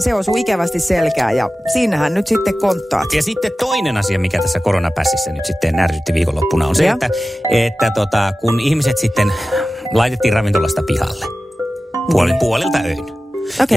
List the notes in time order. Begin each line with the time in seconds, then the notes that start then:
Already playing: B4 G5
0.28 G4 F#5
0.63 B4
0.98 A4 E5
1.32 B4
1.65 E5
2.00 B4
2.35 G4 E6
2.68 B4
3.02 A4 D6
3.36 B4
3.71 G5 B5
4.04 B4
4.39 B4 A5
4.72 D5
5.05 C5 G5
5.39 D5
5.74 G5
6.08 D5
6.42 G4 B5
6.76 D5
7.09 C5
7.45 D5 F#5
7.79 G5 E6
8.15 D5
8.48 A4 D6
8.84 C5
9.17 B4 C6
9.52 C5
9.85 F#5
10.20 C5
10.55 G4 E6
10.89 B4
11.24 A4 D6
11.59 B4
11.94 C4 C6
12.29 A4 E5
12.64 D4 A5
12.98 A4
13.34 G4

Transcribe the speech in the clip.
se osuu ikävästi selkään ja siinähän nyt sitten konttaat. Ja sitten toinen asia, mikä tässä koronapässissä nyt sitten ärsytti viikonloppuna, on se, Joo. että, että tota, kun ihmiset sitten laitettiin ravintolasta pihalle puoli, Niin. puolilta öin. Okei.